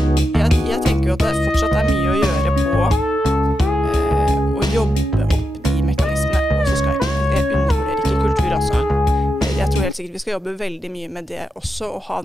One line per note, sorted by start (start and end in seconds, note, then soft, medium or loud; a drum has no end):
0.00 0.22 C#2 medium
0.00 0.18 B3 medium
0.00 0.18 D#4 medium
0.00 0.33 D#4 medium
0.00 0.18 F#4 medium
0.00 0.18 G#4 medium
0.17 closed hi-hat medium
0.34 0.60 D#2 medium
0.50 0.93 B3 medium
0.50 0.93 D#4 medium
0.50 0.76 F#4 medium
0.50 0.93 F#4 medium
0.50 0.93 G#4 medium
0.50 kick loud
0.50 closed hi-hat medium
0.85 1.11 C#2 medium
0.85 1.10 E4 medium
0.85 closed hi-hat medium
1.19 1.46 C#2 medium
1.19 1.70 E4 medium
1.19 2.23 D#5 loud
1.19 kick medium
1.19 closed hi-hat medium
1.54 kick medium
1.54 closed hi-hat soft
1.71 2.10 C#2 medium
1.87 2.38 C#4 medium
1.87 kick medium
1.87 closed hi-hat medium
2.22 2.61 C#2 medium
2.22 2.90 C#5 medium
2.22 snare medium
2.22 closed hi-hat medium
2.56 2.81 C#4 medium
2.56 closed hi-hat soft
2.72 2.99 G#1 medium
2.90 3.15 D#4 medium
2.90 3.55 A4 medium
2.90 kick medium
2.90 closed hi-hat medium
3.24 3.51 C#2 medium
3.24 3.50 C#4 medium
3.24 closed hi-hat medium
3.59 3.85 C#2 medium
3.59 4.10 E4 medium
3.59 4.92 G#4 medium
3.59 kick medium
3.59 closed hi-hat medium
3.94 kick medium
3.94 closed hi-hat medium
4.11 4.49 C#2 medium
4.27 4.78 C#4 medium
4.27 kick medium
4.27 closed hi-hat medium
4.62 5.00 C#2 medium
4.62 snare medium
4.62 closed hi-hat medium
4.95 5.21 C#4 medium
4.95 closed hi-hat medium
5.13 5.39 G#1 medium
5.29 5.55 D#4 medium
5.29 kick loud
5.29 closed hi-hat medium
5.64 5.91 C#2 medium
5.64 5.89 C#4 medium
5.64 closed hi-hat medium
5.98 6.25 C#2 medium
5.98 6.49 E4 medium
5.98 6.67 D#5 loud
5.98 kick medium
5.98 closed hi-hat medium
6.33 kick medium
6.33 closed hi-hat medium
6.50 6.89 C#2 medium
6.67 7.17 C#4 medium
6.67 6.97 C#5 loud
6.67 kick medium
6.67 snare soft
6.67 closed hi-hat soft
7.00 7.40 C#2 medium
7.00 7.70 C#5 loud
7.00 snare medium
7.00 closed hi-hat medium
7.35 7.61 C#4 medium
7.35 closed hi-hat medium
7.54 7.79 C#2 medium
7.68 7.95 D#4 medium
7.68 8.38 A4 loud
7.68 kick loud
7.68 closed hi-hat medium
8.03 8.30 C#2 medium
8.03 8.29 C#4 medium
8.03 closed hi-hat soft
8.37 8.64 C#2 medium
8.37 8.89 D#4 medium
8.37 9.74 G#4 medium
8.37 kick loud
8.37 closed hi-hat medium
8.73 kick medium
8.73 closed hi-hat soft
8.90 9.29 C#2 medium
9.07 9.57 C#4 medium
9.07 kick medium
9.07 closed hi-hat medium
9.41 9.80 C#2 medium
9.41 snare medium
9.41 closed hi-hat medium
9.75 9.92 C#4 medium
9.75 closed hi-hat medium